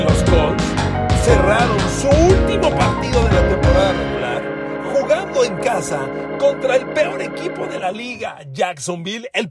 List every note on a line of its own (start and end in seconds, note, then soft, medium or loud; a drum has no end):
0.00 3.27 D#3 medium
0.00 0.24 F#3 medium
0.00 0.26 G#3 medium
0.00 0.24 C#4 medium
0.00 1.24 A#4 medium
0.09 0.24 A#1 medium
0.09 0.18 A#4 medium
0.09 0.18 C#5 medium
0.09 kick medium
0.09 snare loud
0.09 closed hi-hat medium
0.09 tambourine medium
0.18 0.43 C5 medium
0.18 0.42 D#5 medium
0.26 0.71 G#1 loud
0.26 1.06 G#2 medium
0.26 3.28 G#3 medium
0.26 1.27 A#3 medium
0.26 0.88 C4 medium
0.26 0.88 D#4 medium
0.26 0.88 F#4 medium
0.26 0.88 G#4 medium
0.26 0.88 A#4 loud
0.26 3.28 C5 medium
0.26 kick loud
0.26 closed hi-hat loud
0.26 tambourine medium
0.59 snare loud
0.59 closed hi-hat medium
0.59 tambourine medium
0.78 1.05 F#1 medium
0.78 0.94 F5 medium
0.78 0.93 G#5 medium
0.78 clap loud
0.78 closed hi-hat medium
0.78 tambourine loud
0.95 1.18 D#5 medium
0.95 1.18 F#5 medium
1.10 1.26 A#1 medium
1.10 kick medium
1.10 snare loud
1.10 closed hi-hat medium
1.10 tambourine medium
1.20 1.29 C5 medium
1.20 1.44 D#5 medium
1.28 1.56 C#2 loud
1.28 2.08 C#3 medium
1.28 3.29 C#4 medium
1.28 1.90 C#4 medium
1.28 1.90 D#4 medium
1.28 3.29 F4 medium
1.28 1.90 F4 medium
1.28 1.90 G#4 medium
1.28 1.90 C5 loud
1.28 kick loud
1.28 closed hi-hat loud
1.28 tambourine medium
1.59 1.76 C2 medium
1.59 snare loud
1.59 closed hi-hat medium
1.59 tambourine medium
1.79 2.07 G#1 loud
1.79 clap loud
1.79 closed hi-hat medium
1.79 tambourine loud
2.11 2.27 C2 medium
2.11 kick medium
2.11 snare loud
2.11 closed hi-hat medium
2.11 tambourine medium
2.29 2.73 D#2 loud
2.29 2.91 C#4 loud
2.29 2.91 D#4 medium
2.29 2.91 F4 medium
2.29 2.91 G#4 medium
2.29 2.91 A#4 medium
2.29 kick loud
2.29 snare medium
2.29 closed hi-hat loud
2.29 tambourine medium
2.63 2.71 C#5 medium
2.63 2.71 F5 medium
2.63 closed hi-hat medium
2.63 tambourine medium
2.72 2.81 F5 medium
2.72 2.80 G#5 medium
2.72 high tom medium
2.80 3.07 B1 loud
2.80 2.96 G#5 medium
2.80 2.96 C6 medium
2.80 clap loud
2.80 closed hi-hat medium
2.80 mid tom medium
2.80 tambourine loud
2.97 3.12 A#5 medium
3.12 3.28 C2 medium
3.12 3.21 F5 medium
3.12 3.22 G#5 medium
3.12 closed hi-hat medium
3.12 floor tom loud
3.12 tambourine medium
3.22 3.47 C#5 medium
3.22 3.47 F5 medium
3.22 floor tom loud
3.30 3.49 C#2 loud
3.30 3.49 C#2 medium
3.30 7.78 D#3 medium
3.30 7.78 G#3 medium
3.30 3.49 C#4 medium
3.30 7.78 C#4 medium
3.30 3.49 D#4 medium
3.30 7.78 F4 medium
3.30 3.50 F4 medium
3.30 7.79 C5 medium
3.30 3.51 C5 medium
3.30 kick loud
3.30 snare medium
3.30 clap medium
3.61 8.11 C#2 loud
3.61 8.11 C#2 medium
3.61 8.09 C#4 medium
3.61 8.11 D#4 medium
3.61 8.12 F4 medium
3.61 8.13 C5 loud
3.61 kick loud
3.61 clap medium
3.61 crash medium